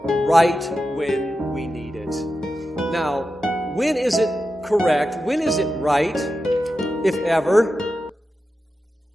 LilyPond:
<<
  \new Staff \with { instrumentName = "Nylon-string guitar" } { \time 4/4 \key e \lydian \tempo 4 = 89 gis'8 fis'8 gis'8 g'4. r8 ais'8 | b'4 fis''4 e''4 fis''4 | dis''4 cis''8 b'8 ais'8 ais'4 ais'8 | }
  \new Staff \with { instrumentName = "Upright piano" } { \time 4/4 \key e \lydian <gis cis' e' cis''>8 r8 <gis cis' e' cis''>8 r8 <g ais dis' ais'>8 r8 <g ais dis' ais'>8 r8 | <fis b e' gis'>8 r8 <fis b e' gis'>8 r8 <fis b e' gis'>8 r8 <fis b e' gis'>8 r8 | <g ais dis' ais'>8 r8 <g ais dis' ais'>8 r8 <g ais dis' ais'>8 r8 <g ais dis' ais'>8 r8 | }
  \new Staff \with { instrumentName = "Upright piano" } { \clef bass \time 4/4 \key e \lydian <cis, cis>2 <dis, dis>2 | e,1 | <dis, dis>1 | }
>>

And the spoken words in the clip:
right when we need it. Now, when is it correct? When is it right, if ever,